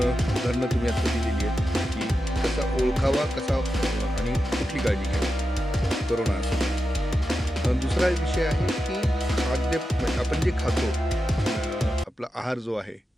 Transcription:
Already playing: analog synth pad C4 F4 E5 G5
0.02 808-style bass A1, closed hi-hat, ride
0.19 kick, snare, closed hi-hat, ride
0.28 808-style bass G2, snare
0.36 snare, closed hi-hat, ride
0.45 kick
0.54 closed hi-hat, ride
0.62 closed hi-hat
0.71 808-style bass D2, kick, closed hi-hat, ride
0.88 closed hi-hat, open hi-hat
0.96 808-style bass D2, snare, closed hi-hat
1.06 snare, closed hi-hat, ride
1.23 closed hi-hat, ride
1.40 808-style bass A1, closed hi-hat, ride
1.57 808-style bass F2, kick, closed hi-hat, ride
1.66 snare
1.75 snare, closed hi-hat, ride
1.84 kick, snare
1.92 analog synth pad B4 D5, closed hi-hat, ride
2.01 snare, closed hi-hat
2.09 808-style bass A1, kick, closed hi-hat, ride
2.27 closed hi-hat, ride
2.36 808-style bass A1, snare, closed hi-hat
2.44 snare, closed hi-hat, ride
2.61 closed hi-hat, ride
2.79 808-style bass E1, closed hi-hat, ride
2.96 kick, snare, closed hi-hat, ride
3.05 808-style bass D2, snare
3.13 snare, closed hi-hat, ride
3.22 kick
3.31 closed hi-hat, ride
3.40 closed hi-hat
3.48 808-style bass A1, kick, closed hi-hat, ride
3.65 closed hi-hat, open hi-hat
3.74 808-style bass A1, snare, closed hi-hat
3.83 snare, closed hi-hat, ride
4.00 closed hi-hat, ride
4.18 808-style bass E1, closed hi-hat, ride
4.26 closed hi-hat
4.35 808-style bass C2, kick, closed hi-hat, ride
4.44 snare
4.52 snare, closed hi-hat, ride
4.60 kick, snare
4.70 closed hi-hat, ride
4.78 snare, closed hi-hat
4.86 808-style bass C2, analog synth pad D#4 A#4 F5, kick, closed hi-hat, ride
5.05 closed hi-hat, ride
5.13 808-style bass C2, snare, closed hi-hat
5.22 snare, closed hi-hat, ride
5.39 closed hi-hat, ride
5.56 808-style bass G1, closed hi-hat, ride
5.73 kick, snare, closed hi-hat, ride
5.82 808-style bass F2, snare
5.90 snare, closed hi-hat, ride
6.00 kick
6.08 closed hi-hat, ride
6.17 closed hi-hat
6.26 808-style bass C2, kick, closed hi-hat, ride
6.43 closed hi-hat, open hi-hat
6.52 808-style bass C2, snare, closed hi-hat
6.61 snare, closed hi-hat, ride
6.77 closed hi-hat, ride
6.95 808-style bass G1, closed hi-hat, ride
7.12 808-style bass D#2, kick, closed hi-hat, ride
7.21 snare
7.29 snare, closed hi-hat, ride
7.38 kick, snare
7.47 closed hi-hat, ride
7.56 snare, closed hi-hat
7.65 808-style bass C#2, analog synth pad E4 B4 D#5 F#5, kick, closed hi-hat, ride
7.82 closed hi-hat, ride
7.90 808-style bass C#2, snare, closed hi-hat
7.99 snare, closed hi-hat, ride
8.16 closed hi-hat, ride
8.34 808-style bass G#1, closed hi-hat, ride
8.51 kick, closed hi-hat, ride
8.60 808-style bass F#2
8.69 snare, closed hi-hat, ride
8.77 kick, ride
8.86 closed hi-hat
8.94 closed hi-hat, ride
9.03 808-style bass C#2, kick, closed hi-hat, ride
9.20 closed hi-hat, open hi-hat
9.29 808-style bass C#2, snare, closed hi-hat
9.37 snare, closed hi-hat, ride
9.55 closed hi-hat, ride
9.64 closed hi-hat
9.72 closed hi-hat, ride
9.81 closed hi-hat
9.90 kick, closed hi-hat, ride
9.98 808-style bass G#1, snare
10.07 808-style bass C#2, snare, closed hi-hat, ride
10.16 kick, snare
10.25 closed hi-hat, ride
10.32 snare, closed hi-hat
10.42 808-style bass D2, analog synth pad F4 C5 E5 G5, kick, closed hi-hat, ride
10.59 closed hi-hat, ride
10.68 808-style bass D2, snare, closed hi-hat
10.76 snare, closed hi-hat, ride
10.94 closed hi-hat, ride
11.11 808-style bass A1, closed hi-hat, ride
11.29 kick, snare, closed hi-hat, ride
11.38 808-style bass G2, snare
11.46 snare, closed hi-hat, ride
11.55 kick
11.63 closed hi-hat, ride
11.72 closed hi-hat
11.81 808-style bass D2, kick, closed hi-hat, ride
11.98 closed hi-hat, open hi-hat

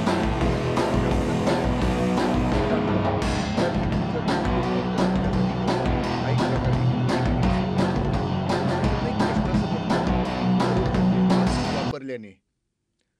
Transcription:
Already playing: overdriven electric guitar A2 E3 A3 C#4 E4 A4
0.05 picked electric bass F#2, distorted electric guitar A2 E3 A3, snare, open hi-hat
0.23 picked electric bass A1, kick
0.39 picked electric bass E1, overdriven electric guitar E2 B2 E3 G#3 B3 E4, kick, open hi-hat
0.59 picked electric bass E1
0.76 picked electric bass C#2, snare, open hi-hat
0.94 picked electric bass B1, kick
1.11 picked electric bass C#2, kick, open hi-hat
1.28 picked electric bass E1, distorted electric guitar E2 B2 E3
1.45 picked electric bass E1, distorted electric guitar E2 B2 E3, snare, open hi-hat
1.64 picked electric bass B1, kick
1.81 picked electric bass B1, overdriven electric guitar B2 F#3 B3 D#4 F#4 B4, kick, open hi-hat
1.99 picked electric bass B1
2.17 picked electric bass B1, snare, open hi-hat
2.34 picked electric bass B1, kick
2.51 picked electric bass C#1, overdriven electric guitar C#2 G#2 C#3 G#3 E4, kick, snare
2.70 picked electric bass C#1, high tom
2.87 picked electric bass B1, mid tom
3.04 picked electric bass C#1, floor tom
3.21 picked electric bass C#1, overdriven electric guitar C#2 G#2 C#3, kick, crash
3.38 picked electric bass C#1, overdriven electric guitar C#2 G#2
3.55 picked electric bass C#1, overdriven electric guitar C#2 G#2, snare, crash
3.73 picked electric bass C#1, overdriven electric guitar C#2 G#2, kick
3.83 kick
3.90 picked electric bass C#1, overdriven electric guitar C#2 G#2, kick, crash
4.08 picked electric bass C#1, overdriven electric guitar C#2 G#2
4.25 picked electric bass C#1, overdriven electric guitar C#2 G#2, snare, crash
4.43 picked electric bass B1, overdriven electric guitar B2 F#3 B3, kick
4.61 picked electric bass B1, overdriven electric guitar B2 F#3 B3, crash
4.78 picked electric bass B1, overdriven electric guitar B2 F#3
4.96 picked electric bass B1, overdriven electric guitar B2 F#3, snare, crash
5.14 picked electric bass B1, overdriven electric guitar B2 F#3, kick
5.24 kick
5.33 picked electric bass B1, overdriven electric guitar B2 F#3, kick, crash
5.49 picked electric bass B1, overdriven electric guitar B2 F#3
5.67 picked electric bass B1, overdriven electric guitar B2 F#3, snare, crash
5.84 picked electric bass E1, overdriven electric guitar E2 B2 E3, kick
6.02 picked electric bass E1, overdriven electric guitar E2 B2 E3, crash
6.19 picked electric bass E1, overdriven electric guitar E2 B2
6.38 picked electric bass E1, overdriven electric guitar E2 B2, snare, crash
6.55 picked electric bass E1, overdriven electric guitar E2 B2, kick
6.65 kick
6.72 picked electric bass E1, overdriven electric guitar E2 B2, kick, crash
6.91 picked electric bass E1, overdriven electric guitar E2 B2
7.08 picked electric bass E1, overdriven electric guitar E2 B2, snare, crash
7.25 picked electric bass E1, overdriven electric guitar E2 B2, kick
7.42 picked electric bass F#1, overdriven electric guitar F#2 C#3 F#3, kick, crash
7.60 picked electric bass F#1, overdriven electric guitar F#2 C#3
7.77 picked electric bass F#1, overdriven electric guitar F#2 C#3, snare, crash
7.94 picked electric bass F#1, overdriven electric guitar F#2 C#3, kick
8.05 kick
8.12 picked electric bass F#1, overdriven electric guitar F#2 C#3, kick, crash
8.29 picked electric bass F#1, overdriven electric guitar F#2 C#3
8.46 picked electric bass F#1, overdriven electric guitar F#2 C#3, snare, crash
8.64 picked electric bass F#1, overdriven electric guitar F#2 C#3, snare
8.82 picked electric bass C#1, overdriven electric guitar C#2 G#2 C#3, kick, crash
9.00 picked electric bass C#1, overdriven electric guitar C#2 G#2
9.17 picked electric bass C#1, overdriven electric guitar C#2 G#2, snare, crash
9.34 picked electric bass C#1, overdriven electric guitar C#2 G#2, kick
9.45 kick
9.52 picked electric bass C#1, overdriven electric guitar C#2 G#2, kick, crash
9.71 picked electric bass C#1, overdriven electric guitar C#2 G#2
9.88 picked electric bass A#1, overdriven electric guitar C#2 G#2, snare, crash
10.05 picked electric bass B1, overdriven electric guitar B2 F#3 B3, kick
10.23 picked electric bass B1, overdriven electric guitar B2 F#3 B3, crash
10.41 picked electric bass B1, overdriven electric guitar B2 F#3
10.58 picked electric bass B1, overdriven electric guitar B2 F#3, snare, crash
10.77 picked electric bass B1, overdriven electric guitar B2 F#3, kick
10.86 kick
10.94 picked electric bass B1, overdriven electric guitar B2 F#3, kick, crash
11.11 picked electric bass B1, overdriven electric guitar B2 F#3
11.29 picked electric bass B1, overdriven electric guitar B2 F#3, snare, crash
11.46 picked electric bass E1, overdriven electric guitar E2 B2 E3, kick, crash
11.64 picked electric bass E1, overdriven electric guitar E2 B2 E3, crash
11.82 picked electric bass E1, overdriven electric guitar E2 B2

